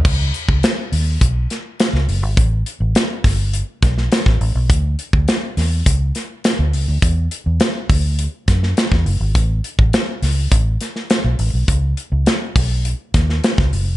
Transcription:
<<
  \new Staff \with { instrumentName = "Fingered electric bass" } { \clef bass \time 4/4 \key cis \minor \tempo 4 = 103 cis,8 r16 cis,16 r8 dis,8 b,,8 r8. cis,16 fis,,16 gis,,16 | a,,8 r16 a,,16 r8 g,,8. r16 b,,8 r16 a,,16 a,,16 b,,16 | d,8 r16 d,16 r8 e,8 cis,8 r8. d,16 cis,16 d,16 | e,8 r16 e,16 r8 d,8. r16 fis,8 r16 e,16 fis,,16 gis,,16 |
a,,8 r16 a,,16 r8 cis,8 a,,8 r8. b,,16 a,,16 b,,16 | cis,8 r16 cis,16 r8 b,,8. r16 dis,8 r16 cis,16 fis,,16 eis,,16 | }
  \new DrumStaff \with { instrumentName = "Drums" } \drummode { \time 4/4 <cymc bd>8 hh16 bd16 <hh sn>8 hho8 <hh bd>8 <hh sn>8 <hh sn>16 sn16 hho8 | <hh bd>8 hh8 <hh sn>8 <hho bd sn>8 hh8 <hh bd sn>16 sn16 <hh sn>16 <bd sn>16 hho8 | <hh bd>8 hh16 bd16 <hh sn>8 <hho sn>8 <hh bd>8 <hh sn>8 <hh sn>8 hho8 | <hh bd>8 hh8 <hh sn>8 <hho bd>8 hh8 <hh bd sn>16 sn16 <hh sn>16 <bd sn>16 hho8 |
<hh bd>8 hh16 bd16 <hh sn>8 <hho sn>8 <hh bd>8 <hh sn>16 sn16 <hh sn>8 hho8 | <hh bd>8 hh8 <hh sn>8 <hho bd>8 hh8 <hh bd sn>16 sn16 <hh sn>16 <bd sn>16 hho8 | }
>>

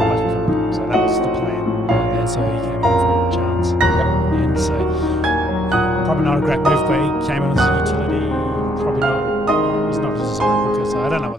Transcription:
<<
  \new Staff \with { instrumentName = "Grand piano" } { \time 4/4 \key aes \mixolydian \tempo 4 = 64 <a' f'' a''>4 <ges' ees'' ges''>4 <f' des'' f''>4 <bes' f'' bes''>8 r8 | <bes'' ges''' bes'''>4. <aes'' aes'''>8 <ges'' ees''' ges'''>4 <ees'' bes'' ees'''>4 | <ges'' ees''' ges'''>4. <f'' f'''>8 <ees'' c''' ees'''>4 <c'' aes'' c'''>4 | }
  \new Staff \with { instrumentName = "Grand piano" } { \clef bass \time 4/4 \key aes \mixolydian a,,16 f16 ees'16 f16 a,16 c'16 f16 a,16 bes,,16 f16 des'16 f16 f,16 bes16 f16 f,16 | <ees,, ees,>16 ges16 ees'16 bes'16 ges'16 ees'16 bes16 ges16 bes,16 ges16 ees'16 bes'16 ges'16 ees'16 bes16 ges16 | <ees,, ees,>16 aes16 ees'16 c'16 aes16 aes'16 c'16 aes16 ees16 aes16 ees'16 c'16 aes16 aes'16 c'16 aes16 | }
>>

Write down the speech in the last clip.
replacement fullback, so that was the plan uh, there. So he came in for Chance um, Yep. in the end. So probably not a great move, but he came on as a utility. Probably not. A, you know, he's not a design hooker, so I don't know what